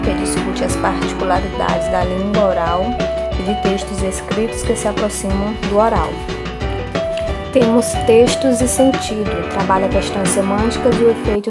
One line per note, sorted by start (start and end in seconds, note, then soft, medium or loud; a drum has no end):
0.03 0.38 D2 medium
0.03 0.20 D3 medium
0.03 0.20 A3 medium
0.03 0.19 B3 medium
0.03 0.66 D4 medium
0.03 0.18 F#4 medium
0.03 kick loud
0.03 snare soft
0.19 0.35 D3 medium
0.19 0.35 A3 soft
0.19 0.36 B3 soft
0.19 0.36 F#4 medium
0.19 snare soft
0.28 snare soft
0.35 0.52 D3 medium
0.35 0.53 A3 medium
0.35 0.52 B3 medium
0.35 0.51 F#4 medium
0.35 snare loud
0.35 hi-hat pedal medium
0.52 0.67 D3 medium
0.52 0.68 A3 soft
0.52 0.69 B3 medium
0.52 0.68 F#4 medium
0.52 muted upright bass stroke medium
0.52 snare soft
0.61 snare soft
0.68 1.04 A1 medium
0.68 0.85 A2 medium
0.68 0.86 E3 medium
0.68 0.85 A3 loud
0.68 0.84 C#4 medium
0.68 0.84 F#4 loud
0.68 kick loud
0.68 snare soft
0.85 1.00 A2 medium
0.85 1.01 E3 medium
0.85 1.02 A3 soft
0.85 1.02 C#4 medium
0.85 1.02 F#4 medium
0.85 snare soft
0.94 snare soft
1.01 1.17 A2 medium
1.01 1.18 E3 medium
1.01 1.17 F#3 loud
1.01 1.19 A3 medium
1.01 1.18 C#4 medium
1.01 1.17 F#4 medium
1.01 snare loud
1.01 hi-hat pedal medium
1.18 1.34 A2 medium
1.18 1.34 F#3 medium
1.18 1.34 A3 soft
1.18 1.35 C#4 medium
1.18 1.35 F#4 medium
1.18 muted upright bass stroke medium
1.18 snare medium
1.35 1.70 D2 medium
1.35 1.51 D3 medium
1.35 1.52 A3 medium
1.35 1.51 B3 loud
1.35 1.50 F#4 loud
1.35 kick loud
1.35 snare soft
1.51 1.67 A3 soft
1.51 1.68 B3 soft
1.51 1.68 F#4 medium
1.51 1.68 B4 medium
1.51 snare soft
1.60 snare soft
1.68 1.84 D3 medium
1.68 1.85 A3 medium
1.68 1.84 B3 medium
1.68 1.83 F#4 medium
1.68 2.01 E5 medium
1.68 snare loud
1.68 hi-hat pedal medium
1.84 2.00 A3 soft
1.84 2.00 B3 soft
1.84 2.01 F#4 medium
1.84 muted upright bass stroke medium
1.84 snare soft
2.01 2.36 A1 medium
2.01 2.17 D3 medium
2.01 2.17 A3 medium
2.01 2.17 B3 medium
2.01 2.16 F#4 medium
2.01 2.34 D5 medium
2.01 kick loud
2.01 snare soft
2.17 2.33 A3 soft
2.17 2.33 B3 soft
2.17 2.34 F#4 medium
2.17 snare soft
2.26 snare soft
2.33 2.50 D3 medium
2.33 2.49 A3 medium
2.33 2.49 B3 medium
2.33 2.48 F#4 medium
2.33 2.65 E5 loud
2.33 snare loud
2.33 hi-hat pedal medium
2.49 2.65 A3 soft
2.49 2.65 B3 medium
2.49 2.65 F#4 medium
2.49 muted upright bass stroke medium
2.49 snare soft
2.59 snare soft
2.65 3.01 D2 medium
2.65 2.82 D3 medium
2.65 2.82 A3 medium
2.65 2.82 B3 medium
2.65 2.81 F#4 medium
2.65 2.97 F#5 loud
2.65 kick loud
2.65 snare soft
2.82 2.98 A3 soft
2.82 3.00 B3 medium
2.82 2.99 F#4 medium
2.82 snare soft
2.91 snare soft
2.98 3.16 D3 medium
2.98 3.16 A3 medium
2.98 3.15 B3 medium
2.98 3.15 F#4 medium
2.98 3.31 E5 loud
2.98 snare loud
2.98 hi-hat pedal medium
3.16 3.32 A3 soft
3.16 3.32 B3 soft
3.16 3.32 F#4 medium
3.16 muted upright bass stroke medium
3.16 snare soft
3.31 3.67 A1 medium
3.31 3.49 D3 medium
3.31 3.49 A3 medium
3.31 3.49 B3 medium
3.31 3.48 F#4 medium
3.31 3.47 D5 loud
3.31 kick loud
3.31 snare soft
3.48 3.65 A3 soft
3.48 3.65 B3 soft
3.48 3.65 F#4 medium
3.48 3.79 F#5 loud
3.48 snare soft
3.57 snare soft
3.65 3.82 D3 medium
3.65 3.82 A3 medium
3.65 3.82 B3 medium
3.65 3.82 F#4 medium
3.65 snare loud
3.65 hi-hat pedal medium
3.81 3.97 A3 soft
3.81 3.98 B3 soft
3.81 3.98 F#4 medium
3.81 4.50 D5 loud
3.81 muted upright bass stroke medium
3.81 snare soft
3.98 4.33 D2 medium
3.98 4.15 D3 medium
3.98 4.15 A3 medium
3.98 4.15 B3 loud
3.98 4.14 F#4 medium
3.98 kick loud
3.98 snare soft
4.14 4.31 A3 soft
4.14 4.31 B3 soft
4.14 4.31 F#4 soft
4.14 snare soft
4.23 snare soft
4.31 4.48 D3 medium
4.31 4.48 A3 medium
4.31 4.48 B3 medium
4.31 4.47 F#4 medium
4.31 snare loud
4.31 hi-hat pedal medium
4.47 4.64 A3 soft
4.47 4.65 B3 soft
4.47 4.64 F#4 medium
4.47 5.10 B4 medium
4.47 muted upright bass stroke medium
4.47 snare soft
4.64 4.99 A1 medium
4.64 4.81 D3 medium
4.64 4.81 A3 medium
4.64 4.81 B3 medium
4.64 4.80 F#4 medium
4.64 kick loud
4.64 snare soft
4.81 4.96 A3 soft
4.81 4.97 B3 medium
4.81 4.97 F#4 medium
4.81 snare soft
4.89 snare soft
4.97 5.14 D3 medium
4.97 5.13 A3 medium
4.97 5.13 B3 medium
4.97 5.12 F#4 medium
4.97 snare loud
4.97 hi-hat pedal medium
5.13 5.29 A3 medium
5.13 5.30 B3 medium
5.13 5.30 F#4 medium
5.13 muted upright bass stroke medium
5.13 snare soft
5.30 5.42 D2 medium
5.30 5.47 D3 medium
5.30 5.47 A3 medium
5.30 5.46 B3 medium
5.30 5.45 F#4 medium
5.30 kick loud
5.30 snare soft
5.46 5.61 A3 soft
5.46 5.62 B3 medium
5.46 5.62 F#4 medium
5.46 snare soft
5.55 snare soft
5.62 5.77 C#2 medium
5.62 5.79 D3 medium
5.62 5.79 A3 medium
5.62 5.78 B3 medium
5.62 5.77 F#4 medium
5.62 snare loud
5.62 hi-hat pedal medium
5.78 5.94 A3 soft
5.78 5.94 B3 medium
5.78 5.95 F#4 medium
5.78 muted upright bass stroke medium
5.78 snare soft
5.87 snare soft
5.95 6.10 B1 medium
5.95 6.12 D3 medium
5.95 6.12 A3 medium
5.95 6.12 B3 loud
5.95 6.11 F#4 loud
5.95 kick loud
5.95 snare soft
6.12 6.27 A3 soft
6.12 6.28 B3 medium
6.12 6.29 F#4 medium
6.12 snare soft
6.20 snare soft
6.28 6.43 A1 medium
6.28 6.45 D3 medium
6.28 6.45 A3 medium
6.28 6.45 B3 medium
6.28 6.44 F#4 medium
6.28 snare medium
6.28 hi-hat pedal medium
6.45 6.60 A3 soft
6.45 6.60 B3 medium
6.45 6.61 F#4 medium
6.45 muted upright bass stroke medium
6.45 snare medium
6.60 6.97 G1 medium
6.60 6.77 G2 medium
6.60 6.78 D3 medium
6.60 6.78 E3 loud
6.60 6.77 G3 loud
6.60 6.77 B3 loud
6.60 6.76 G4 loud
6.60 kick loud
6.60 snare soft
6.78 6.93 E3 soft
6.78 6.94 G3 soft
6.78 6.94 B3 soft
6.78 6.95 G4 medium
6.78 6.84 B4 medium
6.78 snare soft
6.87 snare soft
6.95 7.11 E3 medium
6.95 7.10 G3 medium
6.95 7.10 B3 medium
6.95 7.09 G4 medium
6.95 7.29 E5 loud
6.95 snare loud
6.95 hi-hat pedal medium
7.10 7.26 E3 soft
7.10 7.26 G3 soft
7.10 7.26 B3 soft
7.10 7.27 G4 medium
7.10 muted upright bass stroke medium
7.10 snare soft
7.26 7.63 D2 medium
7.26 7.43 G2 medium
7.26 7.44 D3 medium
7.26 7.44 E3 medium
7.26 7.44 G3 medium
7.26 7.43 B3 medium
7.26 7.43 G4 medium
7.26 7.60 D5 medium
7.26 kick loud
7.26 snare soft
7.44 7.59 E3 soft
7.44 7.60 G3 soft
7.44 7.60 B3 soft
7.44 7.61 G4 medium
7.44 snare soft
7.53 snare soft
7.60 7.77 E3 medium
7.60 7.78 G3 medium
7.60 7.77 B3 medium
7.60 7.77 G4 medium
7.60 7.91 E5 loud
7.60 snare loud
7.60 hi-hat pedal medium
7.78 7.93 E3 soft
7.78 7.94 G3 medium
7.78 7.94 B3 soft
7.78 7.94 G4 medium
7.78 muted upright bass stroke medium
7.78 snare soft
7.94 8.29 G1 medium
7.94 8.10 G2 medium
7.94 8.11 D3 medium
7.94 8.10 E3 medium
7.94 8.10 G3 loud
7.94 8.09 B3 medium
7.94 8.08 G4 medium
7.94 8.25 F#5 loud
7.94 kick loud
7.94 snare soft
8.09 8.25 E3 soft
8.09 8.26 G3 soft
8.09 8.27 B3 soft
8.09 8.26 G4 medium
8.09 snare soft
8.19 snare soft
8.26 8.42 E3 medium
8.26 8.43 G3 medium
8.26 8.42 B3 medium
8.26 8.41 G4 medium
8.26 8.58 E5 medium
8.26 snare loud
8.26 hi-hat pedal medium
8.42 8.58 E3 soft
8.42 8.58 G3 medium
8.42 8.58 B3 medium
8.42 8.59 G4 medium
8.42 muted upright bass stroke medium
8.42 snare soft
8.52 snare soft
8.59 8.95 D2 medium
8.59 8.76 G2 medium
8.59 8.76 D3 medium
8.59 8.76 E3 medium
8.59 8.76 G3 medium
8.59 8.75 B3 medium
8.59 8.74 G4 medium
8.59 8.67 D5 medium
8.59 kick loud
8.59 snare soft
8.76 8.90 E3 soft
8.76 8.91 G3 soft
8.76 8.91 B3 medium
8.76 8.92 G4 medium
8.76 9.09 F#5 loud
8.76 snare soft
8.86 snare soft
8.92 9.09 E3 medium
8.92 9.09 G3 medium
8.92 9.09 B3 medium
8.92 9.08 G4 medium
8.92 snare loud
8.92 hi-hat pedal medium
9.09 9.25 E3 medium
9.09 9.25 G3 medium
9.09 9.24 B3 medium
9.09 9.25 G4 medium
9.09 9.71 D5 medium
9.09 muted upright bass stroke medium
9.09 snare soft
9.25 9.61 D2 medium
9.25 9.42 D3 medium
9.25 9.42 A3 medium
9.25 9.42 B3 medium
9.25 9.41 F#4 medium
9.25 kick loud
9.25 snare soft
9.42 9.57 D3 medium
9.42 9.58 A3 soft
9.42 9.59 B3 soft
9.42 9.59 F#4 medium
9.42 snare soft
9.51 snare soft
9.58 9.75 D3 medium
9.58 9.75 A3 medium
9.58 9.74 B3 medium
9.58 9.73 F#4 medium
9.58 snare loud
9.58 hi-hat pedal medium
9.75 9.90 D3 medium
9.75 9.90 A3 soft
9.75 9.90 B3 medium
9.75 9.92 F#4 medium
9.75 10.38 B4 medium
9.75 muted upright bass stroke medium
9.75 snare soft
9.83 snare soft
9.91 10.27 A1 medium
9.91 10.08 D3 medium
9.91 10.08 A3 medium
9.91 10.07 B3 medium
9.91 10.06 F#4 medium
9.91 kick loud
9.91 snare soft
10.07 10.23 D3 medium
10.07 10.23 A3 soft
10.07 10.24 B3 soft
10.07 10.24 F#4 medium
10.07 snare soft
10.17 snare soft
10.24 10.41 D3 medium
10.24 10.41 A3 medium
10.24 10.42 B3 medium
10.24 10.40 F#4 medium
10.24 snare loud
10.24 hi-hat pedal medium
10.41 10.57 D3 medium
10.41 10.57 A3 medium
10.41 10.57 B3 medium
10.41 10.58 F#4 medium
10.41 muted upright bass stroke medium
10.41 snare soft
10.58 10.93 D2 medium
10.58 10.75 D3 medium
10.58 10.75 A3 loud
10.58 10.75 B3 loud
10.58 10.74 F#4 medium
10.58 kick loud
10.58 snare soft
10.75 10.90 D3 medium
10.75 10.91 A3 medium
10.75 10.92 B3 medium
10.75 10.91 F#4 medium
10.75 snare soft
10.84 snare soft
10.92 11.08 D3 medium
10.92 11.08 A3 medium
10.92 11.09 B3 medium
10.92 11.07 F#4 medium
10.92 snare loud
10.92 hi-hat pedal medium
11.08 11.23 D3 medium
11.08 11.24 A3 medium
11.08 11.24 B3 medium
11.08 11.25 F#4 medium
11.08 muted upright bass stroke medium
11.08 snare soft
11.17 snare soft
11.24 11.36 A1 medium
11.24 11.36 D3 medium
11.24 11.36 A3 medium
11.24 11.36 B3 loud
11.24 11.36 F#4 medium
11.24 kick loud
11.24 snare soft